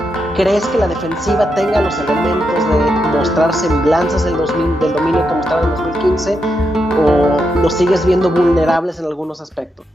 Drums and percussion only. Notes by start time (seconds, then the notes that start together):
0.07 calabash click
0.14 calabash click
0.30 calabash thump, calabash click
0.63 calabash click
0.79 calabash thump, calabash click
1.12 calabash click
1.27 calabash thump
1.36 calabash click
1.44 calabash click
1.52 calabash click
1.76 calabash thump
2.00 calabash click
2.08 calabash click
2.24 calabash thump, calabash click
2.41 calabash click
2.56 calabash click
2.64 calabash click
2.72 calabash thump, calabash click
3.04 calabash click
3.20 calabash thump
3.29 calabash click
3.37 calabash click
3.45 calabash click
3.53 calabash click
3.70 calabash thump
3.93 calabash click
4.01 calabash click
4.17 calabash thump, calabash click
4.33 calabash click
4.49 calabash click
4.57 calabash click
4.66 calabash thump, calabash click
4.98 calabash click
5.14 calabash thump
5.39 calabash click
5.46 calabash click
5.62 calabash thump
5.79 calabash click
5.95 calabash click
6.03 calabash click
6.11 calabash thump
6.19 calabash click
6.26 calabash click
6.43 calabash click
6.59 calabash thump
6.75 calabash click
6.83 calabash click
6.91 calabash click
7.07 calabash thump
7.15 calabash click
7.23 calabash click
7.31 calabash click
7.39 calabash click
7.55 calabash thump
7.79 calabash click
7.87 calabash click
8.03 calabash thump, calabash click
8.20 calabash click
8.36 calabash click
8.44 calabash click
8.52 calabash thump, calabash click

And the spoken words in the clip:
¿Crees que la defensiva tenga los elementos de mostrar semblanzas del, del dominio que mostraron en 2015? O lo sigues viendo vulnerables en algunos aspectos?